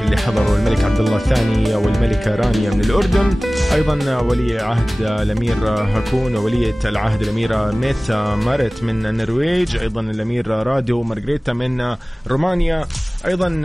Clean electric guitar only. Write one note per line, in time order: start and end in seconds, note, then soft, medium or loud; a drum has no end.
0.08 0.16 A3 medium
0.37 0.45 B3 medium
0.48 muted clean electric guitar stroke medium
0.67 0.75 C4 medium
0.77 0.92 G3 medium
0.96 muted clean electric guitar stroke soft
1.07 1.21 B3 medium
1.36 muted clean electric guitar stroke soft
1.65 1.80 D4 medium
1.84 1.92 B3 medium
1.95 2.09 A3 medium
2.24 muted clean electric guitar stroke soft
2.43 2.51 G3 medium
2.72 2.80 B3 medium
2.83 muted clean electric guitar stroke soft
3.01 3.10 B3 medium
3.12 3.27 A3 medium
3.31 muted clean electric guitar stroke soft
3.41 3.56 B3 medium
3.71 muted clean electric guitar stroke soft
4.00 4.15 C4 medium
4.19 4.28 B3 medium
4.30 4.44 A3 medium
4.59 muted clean electric guitar stroke soft
4.78 4.86 A3 medium
5.07 5.16 B3 medium
5.18 muted clean electric guitar stroke soft
5.37 5.45 C4 medium
5.48 5.62 A3 medium
5.67 muted clean electric guitar stroke soft
5.77 5.92 B3 medium
6.07 muted clean electric guitar stroke soft
6.36 6.51 C4 medium
6.55 6.63 B3 medium
6.66 6.80 A3 medium
6.95 muted clean electric guitar stroke soft
7.14 7.22 A3 medium
7.43 7.52 B3 medium
7.54 muted clean electric guitar stroke soft
7.72 7.81 C4 medium
7.83 7.98 C4 medium
8.02 muted clean electric guitar stroke soft
8.13 8.27 B3 medium
8.42 muted clean electric guitar stroke soft
8.71 8.86 C4 medium
8.90 8.98 B3 medium
9.01 9.16 A3 medium
9.30 muted clean electric guitar stroke soft
9.49 9.57 A3 medium
9.78 9.87 B3 medium
9.89 muted clean electric guitar stroke soft
10.08 10.16 C4 medium
10.18 10.33 G3 medium
10.37 muted clean electric guitar stroke soft
10.48 10.62 B3 medium
10.78 muted clean electric guitar stroke soft
11.06 11.21 D4 medium
11.25 11.34 B3 medium
11.36 11.51 A3 medium
11.66 muted clean electric guitar stroke soft
11.84 11.92 A3 medium
12.14 12.22 B3 medium
12.24 muted clean electric guitar stroke soft
12.43 12.51 D4 medium